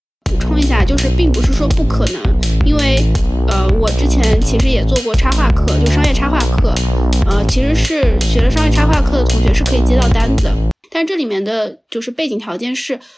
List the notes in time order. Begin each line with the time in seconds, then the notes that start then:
0.26 B1, kick, closed hi-hat
0.62 closed hi-hat
0.80 B1, kick
0.98 closed hi-hat
1.34 closed hi-hat
1.44 kick
1.53 A1, closed hi-hat
1.71 kick, closed hi-hat
2.07 closed hi-hat
2.25 B1, kick
2.43 A1, closed hi-hat
2.61 kick
2.79 closed hi-hat
2.97 closed hi-hat
3.15 B1, kick, closed hi-hat
3.51 closed hi-hat
3.69 B1, kick
3.88 closed hi-hat
4.23 closed hi-hat
4.33 kick
4.42 A1, closed hi-hat
4.60 kick, closed hi-hat
4.96 closed hi-hat
5.14 B1, kick, closed hi-hat
5.32 A1, closed hi-hat
5.50 D2, kick
5.68 closed hi-hat
5.86 D2, closed hi-hat
6.04 B1, kick, closed hi-hat
6.40 closed hi-hat
6.58 B1, kick
6.77 closed hi-hat
7.13 closed hi-hat
7.22 kick
7.30 A1, closed hi-hat
7.49 kick, closed hi-hat
7.85 closed hi-hat
8.03 B1, kick
8.21 A1, closed hi-hat
8.39 kick
8.57 closed hi-hat
8.75 closed hi-hat
8.93 B1, kick, closed hi-hat
9.30 closed hi-hat
9.48 B1, kick
9.66 closed hi-hat
10.02 closed hi-hat
10.11 kick
10.20 A1, closed hi-hat
10.38 kick, closed hi-hat